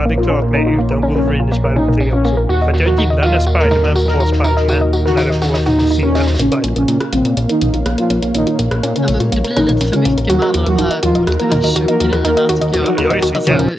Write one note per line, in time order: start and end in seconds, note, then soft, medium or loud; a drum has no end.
0.00 2.47 A#1 medium
0.00 6.44 A#2 medium
0.00 2.45 A#3 medium
0.00 2.45 A#4 medium
0.00 2.45 C#5 medium
0.00 2.45 F5 medium
0.05 0.09 A#3 loud
0.05 tambourine medium
0.18 0.40 F4 medium
0.18 0.27 A#4 medium
0.18 snare soft
0.30 0.33 C#4 loud
0.30 tambourine medium
0.42 0.46 A#4 medium
0.42 snare soft
0.54 0.58 C#4 medium
0.54 0.76 D#4 medium
0.54 tambourine medium
0.66 0.76 F4 medium
0.66 snare soft
0.78 0.82 A#3 loud
0.78 tambourine medium
0.91 1.00 A#4 medium
1.02 1.07 C#4 loud
1.02 tambourine medium
1.15 1.30 C#4 medium
1.15 1.19 A#4 medium
1.15 snare soft
1.27 1.31 C#4 medium
1.27 tambourine medium
1.40 1.49 F4 medium
1.51 1.55 A#3 medium
1.51 tambourine medium
1.64 1.73 A#4 medium
1.76 1.80 C#4 loud
1.76 1.98 D#4 medium
1.76 mid tom medium
1.76 tambourine medium
1.88 1.92 A#4 medium
1.88 mid tom medium
2.00 2.04 C#4 medium
2.00 tambourine medium
2.13 2.35 C#4 medium
2.13 2.22 F4 medium
2.24 2.29 A#3 loud
2.24 tambourine medium
2.37 2.46 A#4 medium
2.49 6.37 D#2 medium
2.49 6.36 D#4 medium
2.49 2.53 F#4 loud
2.49 2.71 F#4 medium
2.49 6.36 F#4 medium
2.49 6.36 A#4 medium
2.49 tambourine medium
2.62 2.65 D#5 medium
2.73 2.77 F#4 medium
2.73 snare soft
2.73 tambourine medium
2.86 3.08 F#4 medium
2.86 2.95 A#4 medium
2.86 snare soft
2.98 3.02 D#4 loud
2.98 tambourine medium
3.10 3.19 D#5 medium
3.22 3.45 F4 medium
3.22 3.26 F#4 medium
3.22 tambourine medium
3.35 3.38 D#5 medium
3.46 3.51 F#4 medium
3.46 tambourine medium
3.59 3.89 A#4 medium
3.59 3.68 A#4 medium
3.59 snare soft
3.71 3.75 D#4 loud
3.71 snare loud
3.71 mid tom medium
3.71 tambourine medium
3.83 3.93 D#5 medium
3.83 snare soft
3.96 3.99 F#4 loud
3.96 tambourine medium
4.08 4.30 A#4 medium
4.08 4.12 D#5 medium
4.08 snare medium
4.20 4.24 F#4 medium
4.20 tambourine medium
4.32 4.41 A#4 medium
4.32 snare soft
4.44 4.48 D#4 loud
4.44 4.66 A#4 medium
4.44 tambourine medium
4.57 4.66 D#5 medium
4.57 snare soft
4.68 4.73 F#4 medium
4.68 tambourine medium
4.81 4.85 D#5 medium
4.93 4.97 F#4 medium
4.93 tambourine medium
5.05 5.20 F#4 medium
5.05 5.15 A#4 medium
5.05 snare soft
5.17 5.21 D#4 medium
5.17 snare medium
5.17 tambourine medium
5.30 5.39 D#5 medium
5.30 snare medium
5.42 5.46 F#4 medium
5.42 snare loud
5.42 tambourine medium
5.54 5.58 D#5 medium
5.54 snare medium
5.54 tambourine medium
5.66 5.88 D#4 medium
5.66 5.76 F#4 loud
5.66 snare medium
5.66 mid tom medium
5.66 tambourine medium
5.79 5.82 D#4 medium
5.79 snare medium
5.79 mid tom medium
5.79 tambourine medium
5.91 6.00 D#4 medium
5.91 tambourine medium
6.03 6.25 C#4 medium
6.03 6.09 A#4 medium
6.15 6.21 D#5 medium
6.15 snare medium
6.15 tambourine medium
6.21 snare medium
6.21 tambourine medium
6.27 6.33 C5 medium
6.27 snare medium
6.27 tambourine medium
6.34 snare medium
6.34 tambourine medium
6.39 6.49 A#1 medium
6.39 6.62 C#3 medium
6.39 6.43 A#3 loud
6.39 10.26 A#3 medium
6.39 6.62 C#4 medium
6.39 13.69 A#4 medium
6.39 10.26 C#5 medium
6.39 10.26 F5 medium
6.39 closed hi-hat medium
6.52 6.61 A#4 medium
6.52 closed hi-hat soft
6.64 6.74 A#1 medium
6.64 6.68 C#4 loud
6.64 closed hi-hat medium
6.76 6.86 A#1 medium
6.76 6.98 C#3 medium
6.76 6.98 C#4 medium
6.76 6.80 A#4 medium
6.76 closed hi-hat soft
6.88 6.98 A#2 loud
6.88 6.92 C#4 medium
6.88 closed hi-hat medium
7.00 7.10 F4 medium
7.00 cross-stick soft
7.00 closed hi-hat soft
7.13 7.23 A#1 medium
7.13 7.35 C3 medium
7.13 7.16 A#3 medium
7.13 7.35 C4 loud
7.13 closed hi-hat medium
7.25 7.35 A#2 medium
7.25 7.34 A#4 medium
7.25 closed hi-hat soft
7.37 7.47 A#1 medium
7.37 7.41 C#4 medium
7.37 closed hi-hat medium
7.49 7.79 D#3 medium
7.49 7.79 D#4 medium
7.49 7.53 A#4 medium
7.49 closed hi-hat soft
7.61 7.71 A#1 medium
7.61 7.65 C#4 medium
7.61 closed hi-hat medium
7.61 mid tom medium
7.74 7.83 A#1 medium
7.74 7.83 F4 medium
7.74 closed hi-hat soft
7.86 7.96 A#1 loud
7.86 7.90 A#3 loud
7.86 cross-stick soft
7.86 closed hi-hat medium
7.98 8.20 F3 medium
7.98 8.20 F4 medium
7.98 8.07 A#4 medium
7.98 closed hi-hat soft
8.10 8.20 A#1 medium
8.10 8.14 C#4 medium
8.10 closed hi-hat medium
8.23 8.32 A#1 medium
8.23 8.26 A#4 medium
8.23 closed hi-hat soft
8.35 8.44 A#1 loud
8.35 8.57 D#3 medium
8.35 8.38 C#4 medium
8.35 8.57 D#4 medium
8.35 closed hi-hat medium
8.47 8.56 F4 medium
8.47 closed hi-hat soft
8.59 8.69 A#1 medium
8.59 8.63 A#3 loud
8.59 closed hi-hat loud
8.71 8.81 A#1 medium
8.71 8.80 A#4 medium
8.71 cross-stick soft
8.71 closed hi-hat soft
8.83 8.93 A#2 loud
8.83 8.87 C#4 loud
8.83 closed hi-hat medium
8.96 9.10 C#3 medium
8.96 9.10 C#4 medium
8.96 8.99 A#4 medium
8.96 closed hi-hat soft
9.08 9.18 A#1 medium
9.08 9.12 C#4 medium
9.08 closed hi-hat loud
9.20 9.30 A#2 medium
9.20 9.29 F4 medium
9.20 closed hi-hat soft
9.32 9.42 A#1 loud
9.32 9.36 A#3 medium
9.32 closed hi-hat medium
9.44 9.54 A#4 medium
9.44 closed hi-hat soft
9.56 9.66 A#1 medium
9.56 9.79 D#3 medium
9.56 9.60 C#4 loud
9.56 9.79 D#4 medium
9.56 cross-stick soft
9.56 closed hi-hat loud
9.56 mid tom medium
9.69 9.79 A#1 medium
9.69 9.72 A#4 medium
9.69 closed hi-hat medium
9.69 mid tom medium
9.81 9.91 A#1 loud
9.81 9.85 C#4 medium
9.81 closed hi-hat medium
9.93 10.15 C#3 medium
9.93 10.15 C#4 medium
9.93 10.02 F4 medium
9.93 closed hi-hat soft
10.05 10.15 A#1 medium
10.05 10.09 A#3 loud
10.05 closed hi-hat medium
10.18 10.27 A#1 medium
10.18 10.27 A#4 medium
10.18 closed hi-hat soft
10.29 10.39 D#2 loud
10.29 10.52 F#3 medium
10.29 13.69 D#4 medium
10.29 10.33 F#4 loud
10.29 10.52 F#4 loud
10.29 13.69 F#4 medium
10.29 closed hi-hat medium
10.42 10.46 D#5 medium
10.42 cross-stick soft
10.42 closed hi-hat soft
10.54 10.64 D#2 medium
10.54 10.58 F#4 medium
10.54 closed hi-hat loud
10.66 10.76 D#2 medium
10.66 10.89 F#3 medium
10.66 10.89 F#4 medium
10.66 10.75 A#4 medium
10.66 closed hi-hat soft
10.78 10.88 D#1 loud
10.78 10.82 D#4 loud
10.78 closed hi-hat medium
10.91 11.00 D#5 medium
10.91 closed hi-hat soft
11.03 11.13 D#2 medium
11.03 11.25 F3 medium
11.03 11.25 F4 medium
11.03 11.07 F#4 loud
11.03 closed hi-hat loud
11.15 11.25 D#1 medium
11.15 11.19 D#5 medium
11.15 closed hi-hat soft
11.27 11.37 D#2 loud
11.27 11.31 F#4 medium
11.27 cross-stick medium
11.27 closed hi-hat medium
11.40 11.69 A#3 medium
11.40 11.49 A#4 medium
11.40 11.69 A#4 loud
11.40 closed hi-hat soft
11.51 11.61 D#2 medium
11.51 11.55 D#4 loud
11.51 closed hi-hat loud
11.51 mid tom medium
11.64 11.74 D#2 medium
11.64 11.73 D#5 medium
11.64 closed hi-hat soft
11.76 11.86 D#2 loud
11.76 11.80 F#4 loud
11.76 closed hi-hat medium
11.88 12.11 A#3 medium
11.88 12.11 A#4 medium
11.88 11.92 D#5 medium
11.88 closed hi-hat soft
12.00 12.10 D#2 medium
12.00 12.04 F#4 medium
12.00 closed hi-hat loud
12.13 12.22 D#2 medium
12.13 12.22 A#4 medium
12.13 cross-stick medium
12.13 closed hi-hat soft
12.25 12.35 D#2 medium
12.25 12.47 A#3 medium
12.25 12.28 D#4 loud
12.25 12.47 A#4 medium
12.25 closed hi-hat medium
12.37 12.46 D#5 medium
12.37 closed hi-hat soft
12.49 12.59 D#2 medium
12.49 12.53 F#4 loud
12.49 closed hi-hat loud
12.62 12.71 D#2 medium
12.62 12.65 D#5 medium
12.62 closed hi-hat soft
12.74 12.83 D#1 loud
12.74 12.77 F#4 medium
12.74 closed hi-hat medium
12.86 13.01 F#3 medium
12.86 13.01 F#4 medium
12.86 12.95 A#4 medium
12.86 closed hi-hat soft
12.98 13.08 D#2 medium
12.98 13.02 D#4 medium
12.98 cross-stick medium
12.98 closed hi-hat loud
13.10 13.20 D#1 medium
13.10 13.19 D#5 medium
13.10 closed hi-hat soft
13.22 13.32 D#2 loud
13.22 13.26 F#4 loud
13.22 closed hi-hat medium
13.35 13.38 D#5 medium
13.35 closed hi-hat soft
13.47 13.57 D#2 medium
13.47 13.69 C#3 medium
13.47 13.69 C#4 medium
13.47 13.51 F#4 medium
13.47 closed hi-hat loud
13.47 mid tom medium
13.59 13.69 D#1 medium
13.59 13.68 A#4 medium
13.59 closed hi-hat medium
13.59 mid tom medium